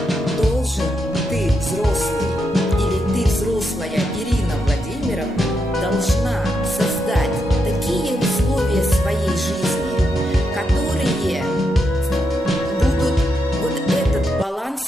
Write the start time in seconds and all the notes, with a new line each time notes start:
Already playing: C#3 A#3 E4 D#5
0.09 snare
0.27 snare
0.43 C#2 E4 C#5 G#5, kick, closed hi-hat, muted conga
0.77 E3 B3 D#4 C#5, closed hi-hat, muted conga
0.98 closed hi-hat
1.13 muted fingered electric bass stroke, snare, closed hi-hat, high conga
1.32 G#1, closed hi-hat
1.49 kick, closed hi-hat, low conga
1.66 closed hi-hat, low conga
1.84 F#1 A#4, kick, closed hi-hat
2.01 A#4, closed hi-hat
2.20 E1, closed hi-hat, muted conga
2.38 E3 C#4 G#4, closed hi-hat
2.53 G#3 E4, snare, closed hi-hat, high conga
2.72 G#1 B3 G#4, kick
2.91 E1, closed hi-hat
3.06 closed hi-hat, high conga
3.25 F#1 G#3 A#3 C#4 E4 A#4 F#5, kick, closed hi-hat
3.43 closed hi-hat
3.59 closed hi-hat, muted conga
3.79 closed hi-hat
3.96 snare, closed hi-hat, high conga
4.15 muted fingered electric bass stroke
4.32 G#1, kick, closed hi-hat
4.49 closed hi-hat, low conga
4.67 A#1, kick, snare, closed hi-hat
5.01 F#1 G#3 A#3 E4, closed hi-hat, muted conga
5.20 A#3 F#4, closed hi-hat
5.36 A1 G3 B3 C4 E4 G4 B4 C5 G5, snare, closed hi-hat, high conga
5.56 G3 E4, closed hi-hat
5.74 B4, closed hi-hat
5.90 closed hi-hat, high conga
6.08 G#1 D#4 B4 C#5 G#5, kick, closed hi-hat
6.28 closed hi-hat
6.44 F#3 G#3 B3 C#5, closed hi-hat, muted conga
6.63 closed hi-hat
6.80 B4, snare, closed hi-hat, high conga
6.98 muted fingered electric bass stroke, closed hi-hat
7.15 A#1 A#4, kick, closed hi-hat, low conga
7.32 closed hi-hat, low conga
7.50 G#1 F#3 B3 A#4, kick, snare, closed hi-hat
7.69 closed hi-hat
7.86 F#1, closed hi-hat, muted conga
8.05 closed hi-hat
8.20 G#4, snare, closed hi-hat, high conga
8.39 G#1, kick, closed hi-hat
8.57 C#2 B4, closed hi-hat
8.74 closed hi-hat, high conga
8.91 D#2 F#4 C#5 D#5 A#5, kick, closed hi-hat, muted conga
9.10 closed hi-hat
9.27 F#3 A#3 C#4 C#5, closed hi-hat, muted conga
9.46 closed hi-hat
9.62 A#4, snare, closed hi-hat, high conga
9.81 muted fingered electric bass stroke
9.98 E2 F#4, kick, closed hi-hat, low conga
10.16 C#4 A#4, closed hi-hat, low conga
10.34 F#2 G#4, kick, snare, closed hi-hat
10.52 A#3 F#4, closed hi-hat
10.69 F#3 A#3 C#4 D#4, muted fingered electric bass stroke, kick, closed hi-hat, muted conga
10.88 D#2 C#4, closed hi-hat
11.04 F#4, muted fingered electric bass stroke, snare, closed hi-hat, high conga
11.23 F#2, closed hi-hat
11.41 D#3 A#4, open hi-hat
11.57 closed hi-hat, high conga
11.75 C#2 C#3 B3 E4 B4 C#5 A#5, kick, closed hi-hat
11.95 closed hi-hat
12.10 B3 D#4 E4 C#5, closed hi-hat, muted conga
12.30 closed hi-hat
12.45 C#5, snare, closed hi-hat, high conga
12.65 muted fingered electric bass stroke, closed hi-hat
12.80 D#2 B4, kick, closed hi-hat, low conga
12.98 closed hi-hat, low conga
13.17 C#2, kick, snare, closed hi-hat
13.35 closed hi-hat
13.52 B1 E3 B3 D#4, closed hi-hat, muted conga
13.70 E3 C#4, closed hi-hat
13.86 G#3 E4, snare, closed hi-hat, high conga
13.91 C#5
14.05 C#2 B3 G#4, kick, closed hi-hat
14.23 E1 D#5, closed hi-hat
14.39 high conga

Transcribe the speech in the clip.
должен, ты взрослый, или ты взрослая Ирина Владимировна должна создать такие условия своей жизни, которые будут вот этот баланс